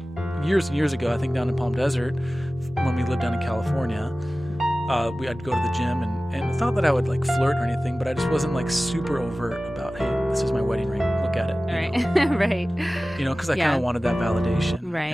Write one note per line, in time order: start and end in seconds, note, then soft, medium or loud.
0.00 0.20 E2 medium
0.00 0.19 E3 soft
0.00 0.20 E5 medium
0.00 0.20 G5 medium
0.16 2.75 F2 medium
0.16 3.19 F5 medium
1.05 2.82 C3 soft
2.76 5.50 F2 medium
2.76 3.51 G5 loud
3.20 7.10 F5 medium
3.65 5.56 D3 soft
4.60 5.56 A#5 loud
5.51 8.20 F2 medium
5.51 8.20 A5 loud
6.41 8.20 C3 soft
6.41 7.90 G5 medium
7.28 10.03 F5 loud
8.17 10.04 A#1 medium
8.17 9.03 A#4 medium
9.04 10.03 D4 soft
9.04 9.98 A#4 soft
9.51 10.04 D5 medium
9.99 11.04 C2 medium
9.99 13.89 C4 soft
9.99 11.04 A#4 soft
9.99 10.99 E5 medium
10.99 14.09 F2 medium
10.99 12.97 E5 medium
12.03 14.77 F3 soft
12.03 12.97 F5 medium
12.96 13.09 D5 medium
13.03 14.08 C5 medium
14.04 14.77 A#1 medium
14.04 14.77 D5 medium
14.30 14.77 F2 soft
14.53 14.77 D3 soft